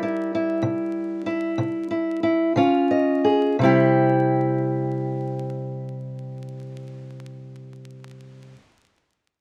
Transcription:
0.00 0.26 C3 medium
0.00 2.56 G3 soft
0.00 0.32 E4 soft
0.00 1.19 A#4 medium
0.35 1.25 E4 medium
0.62 1.18 C3 medium
1.19 3.24 A4 medium
1.26 1.90 E4 soft
1.58 2.16 C3 medium
1.91 2.22 E4 soft
2.23 2.52 E4 soft
2.56 3.17 C#3 medium
2.56 3.56 C#4 soft
2.56 3.56 F4 soft
2.90 3.56 D#5 soft
3.24 3.55 G#4 soft
3.59 8.54 C3 medium
3.59 8.57 G3 medium
3.63 8.59 E4 medium
3.63 8.56 G4 medium

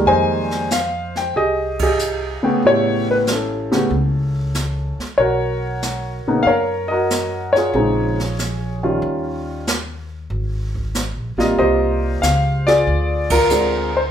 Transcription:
0.00 0.67 D#3 medium
0.00 0.67 G3 medium
0.00 0.67 G#3 medium
0.00 0.67 A#3 medium
0.06 1.30 F2 medium
0.06 1.32 C5 medium
0.06 1.32 D#5 medium
0.06 0.67 G#5 loud
0.06 brush sweep medium
0.51 snare soft
0.71 1.17 F5 medium
0.71 snare soft
0.71 hi-hat pedal soft
1.16 1.35 G5 medium
1.16 snare soft
1.34 2.39 C2 medium
1.34 1.81 G4 medium
1.34 1.81 G#4 medium
1.34 1.77 D#5 medium
1.34 brush sweep soft
1.79 2.61 G4 medium
1.79 2.61 G#4 medium
1.79 2.61 D#5 medium
1.79 kick medium
1.79 ride medium
1.99 hi-hat pedal medium
2.43 3.23 C#3 medium
2.43 3.23 A3 medium
2.43 3.23 B3 medium
2.43 3.23 G5 medium
2.43 muted upright bass stroke soft
2.63 3.87 A1 medium
2.63 3.29 E4 medium
2.63 3.71 G4 medium
2.63 brush sweep soft
2.67 3.06 C#5 loud
3.11 3.16 B4 medium
3.27 4.97 E4 soft
3.27 snare medium
3.27 hi-hat pedal soft
3.31 4.97 C#4 soft
3.31 4.98 A4 medium
3.72 3.89 C#3 medium
3.72 3.89 A3 soft
3.72 3.89 B3 soft
3.72 3.90 G4 medium
3.72 snare soft
3.90 4.95 C#2 medium
3.90 brush sweep soft
4.54 snare medium
4.54 hi-hat pedal medium
4.98 muted upright bass stroke soft
4.98 snare soft
5.18 6.23 B1 medium
5.18 6.43 F#4 medium
5.18 6.43 A#4 medium
5.18 6.42 C#5 medium
5.18 brush sweep soft
5.82 snare medium
5.82 hi-hat pedal medium
6.26 6.45 A#1 medium
6.26 6.45 C#3 soft
6.26 6.45 A#3 soft
6.26 6.45 B3 soft
6.26 6.46 D#4 medium
6.43 7.70 F#2 medium
6.43 6.53 F5 loud
6.43 brush sweep soft
6.47 6.90 A#4 medium
6.47 7.51 C#5 medium
6.88 7.71 F#4 medium
6.88 7.71 A#4 medium
6.88 7.55 D#5 medium
7.10 snare medium
7.10 hi-hat pedal medium
7.53 8.79 F4 medium
7.53 8.78 C#5 medium
7.53 snare soft
7.57 8.80 G#4 medium
7.73 8.98 A#1 medium
7.73 8.14 C#3 soft
7.73 8.15 G#3 soft
7.73 8.15 C4 soft
7.73 8.15 D#4 medium
7.73 brush sweep soft
8.20 snare soft
8.39 snare medium
8.39 hi-hat pedal medium
8.83 9.63 D#3 medium
8.83 9.63 G3 medium
8.83 9.63 C#4 medium
8.83 9.63 F4 medium
9.02 10.26 D#2 medium
9.02 brush sweep soft
9.67 snare medium
9.67 hi-hat pedal medium
10.30 11.11 G#1 medium
10.30 brush sweep medium
10.75 kick soft
10.94 snare medium
10.94 hi-hat pedal medium
11.16 11.36 A#1 medium
11.37 11.57 A1 medium
11.37 12.18 C3 medium
11.37 12.18 G3 medium
11.37 12.18 A#3 medium
11.37 12.18 F4 medium
11.37 11.45 D#5 medium
11.37 snare soft
11.58 12.19 C2 medium
11.58 12.82 G4 medium
11.58 12.82 C5 medium
11.58 12.18 D#5 medium
11.58 brush sweep soft
12.22 12.82 C#2 medium
12.22 12.67 F5 medium
12.22 snare medium
12.22 hi-hat pedal medium
12.67 13.31 F4 medium
12.67 13.91 G#4 medium
12.67 13.32 D5 medium
12.67 snare soft
12.87 14.10 D2 medium
12.87 brush sweep medium
13.30 13.50 F4 medium
13.30 13.96 A#4 medium
13.30 kick medium
13.30 ride medium
13.50 13.90 D3 medium
13.50 13.90 G#3 soft
13.50 13.90 C4 soft
13.50 13.90 F4 medium
13.50 hi-hat pedal medium
13.97 14.02 C5 medium

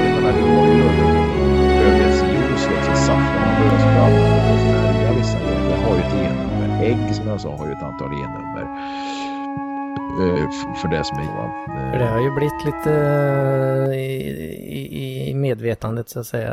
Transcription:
0.00 0.30 E1 loud
0.00 0.28 E2 loud
0.00 0.30 E2 loud
0.00 0.32 A3 loud
0.00 0.30 F#4 loud
0.00 1.31 B4 medium
0.00 0.30 F#5 loud
0.32 1.33 D#2 loud
0.32 1.34 D#2 loud
0.32 0.67 G#3 medium
0.32 1.34 G#4 loud
0.32 1.33 G#5 loud
0.67 1.00 F#3 loud
1.00 1.34 E4 medium
1.33 2.32 C#2 loud
1.33 1.68 G#3 loud
1.33 2.33 F#4 loud
1.33 2.32 C#5 medium
1.33 2.34 F#5 loud
1.68 2.01 A3 loud
2.02 4.40 C#4 loud
2.34 3.35 C#2 loud
2.34 3.35 C#3 loud
2.34 3.35 E4 loud
2.34 3.36 C#5 medium
2.34 3.37 E5 loud
3.37 5.40 A1 loud
3.37 5.40 A2 loud
3.37 4.05 C4 loud
3.37 4.05 C5 loud
3.37 5.40 E5 loud
4.05 4.40 G#4 loud
4.05 4.39 G#5 loud
4.40 5.44 A3 loud
4.40 5.09 F#4 loud
4.40 5.08 F#5 medium
5.08 5.44 E4 medium
5.08 5.44 E5 loud
5.43 6.48 C2 medium
5.43 6.48 C3 medium
5.43 6.51 G3 medium
5.43 5.96 D4 medium
5.43 6.15 D5 loud
5.43 6.48 E5 medium
6.13 6.49 C4 medium
6.13 6.50 C5 medium
6.49 7.37 G#1 medium
6.49 7.37 G#2 medium
6.49 7.04 F#3 medium
6.49 7.57 D#4 medium
6.49 7.55 D#5 medium
6.49 7.38 F#5 medium
7.57 10.67 C#4 soft
7.57 8.62 E5 soft
7.57 7.90 G#5 soft
7.57 triangle soft
7.92 8.29 B5 soft
8.27 8.64 A5 soft
8.60 11.68 C#5 soft
8.60 9.65 G#5 soft
9.66 10.01 G#5 soft
9.99 10.35 B5 soft
10.33 10.69 A5 soft
10.66 11.67 D#4 soft
10.66 11.68 G#5 soft
11.67 13.86 E4 medium
11.67 12.69 D#5 soft
11.67 12.04 G#5 soft
12.02 12.39 B5 medium
12.37 12.73 A5 soft
12.71 13.74 E5 medium
12.71 13.77 G#5 soft
13.76 13.86 E5 soft
13.76 13.86 G#5 soft

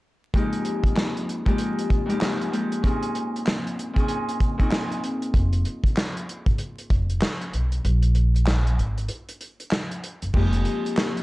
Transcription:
0.34 1.45 F2 medium
0.34 1.46 G#3 medium
0.34 1.48 A#3 medium
0.34 1.47 D#4 medium
0.34 1.47 G4 loud
0.34 kick loud
0.34 closed hi-hat medium
0.53 closed hi-hat medium
0.65 closed hi-hat medium
0.84 kick medium
0.84 closed hi-hat medium
0.97 snare loud
0.97 clap medium
1.17 closed hi-hat soft
1.29 closed hi-hat medium
1.45 2.05 F2 medium
1.45 2.07 G#3 medium
1.45 2.03 A#3 medium
1.45 2.04 D#4 medium
1.45 2.04 G4 loud
1.45 kick loud
1.45 closed hi-hat soft
1.58 closed hi-hat medium
1.79 closed hi-hat medium
1.90 kick medium
1.90 closed hi-hat medium
2.06 2.19 F2 medium
2.06 2.20 G#3 medium
2.06 2.20 D#4 medium
2.06 2.20 G4 loud
2.06 closed hi-hat medium
2.12 2.19 A#3 medium
2.20 2.51 F2 medium
2.20 2.51 G#3 medium
2.20 2.51 A#3 medium
2.20 2.51 D#4 medium
2.20 2.51 G4 medium
2.20 snare loud
2.20 clap medium
2.41 closed hi-hat soft
2.51 2.89 F2 medium
2.51 2.89 G#3 medium
2.51 2.82 A#3 medium
2.51 2.82 D#4 medium
2.51 2.82 G4 medium
2.51 closed hi-hat medium
2.72 closed hi-hat medium
2.83 3.93 A#2 medium
2.83 3.96 C4 medium
2.83 3.99 C#4 medium
2.83 3.96 D#4 medium
2.83 3.97 G#4 loud
2.83 kick loud
2.83 closed hi-hat medium
3.03 closed hi-hat medium
3.15 closed hi-hat medium
3.36 closed hi-hat medium
3.47 snare loud
3.47 clap medium
3.67 closed hi-hat soft
3.79 closed hi-hat medium
3.93 4.57 A#2 medium
3.93 4.53 C4 medium
3.93 4.53 D#4 medium
3.93 4.53 G#4 loud
3.93 kick loud
3.98 4.53 C#4 medium
3.98 closed hi-hat medium
4.08 closed hi-hat medium
4.29 closed hi-hat medium
4.40 kick medium
4.40 closed hi-hat medium
4.58 5.39 A#2 medium
4.58 5.00 C4 medium
4.58 5.00 C#4 medium
4.58 5.00 D#4 medium
4.58 5.00 G#4 loud
4.58 kick medium
4.58 closed hi-hat soft
4.71 snare loud
4.71 clap medium
4.92 closed hi-hat soft
5.04 closed hi-hat medium
5.22 closed hi-hat medium
5.34 5.62 F1 loud
5.34 kick loud
5.34 closed hi-hat medium
5.53 closed hi-hat medium
5.65 closed hi-hat medium
5.84 kick medium
5.84 closed hi-hat medium
5.97 snare loud
5.97 clap medium
6.17 closed hi-hat soft
6.29 closed hi-hat medium
6.46 6.58 G#1 medium
6.46 kick loud
6.46 closed hi-hat soft
6.58 closed hi-hat medium
6.78 closed hi-hat medium
6.90 7.19 F1 medium
6.90 kick medium
6.90 closed hi-hat medium
7.10 closed hi-hat soft
7.21 snare loud
7.21 clap medium
7.41 closed hi-hat soft
7.53 7.81 B1 medium
7.53 closed hi-hat medium
7.72 closed hi-hat medium
7.85 8.74 A#1 loud
7.85 closed hi-hat medium
8.03 closed hi-hat medium
8.15 closed hi-hat medium
8.36 closed hi-hat medium
8.47 snare loud
8.47 clap medium
8.67 closed hi-hat soft
8.78 9.06 G#1 medium
8.78 closed hi-hat medium
8.98 closed hi-hat soft
9.08 closed hi-hat medium
9.29 closed hi-hat medium
9.41 closed hi-hat medium
9.60 closed hi-hat soft
9.71 snare loud
9.71 clap medium
9.91 closed hi-hat soft
10.04 closed hi-hat medium
10.22 10.33 F#1 medium
10.22 closed hi-hat medium
10.33 10.62 F1 loud
10.33 11.22 F2 medium
10.33 11.22 G#3 medium
10.33 11.22 A#3 medium
10.33 11.22 D#4 medium
10.33 11.22 G4 loud
10.33 kick loud
10.33 crash medium
10.53 closed hi-hat medium
10.65 closed hi-hat medium
10.86 closed hi-hat medium
10.97 snare loud
10.97 clap medium
11.17 closed hi-hat soft

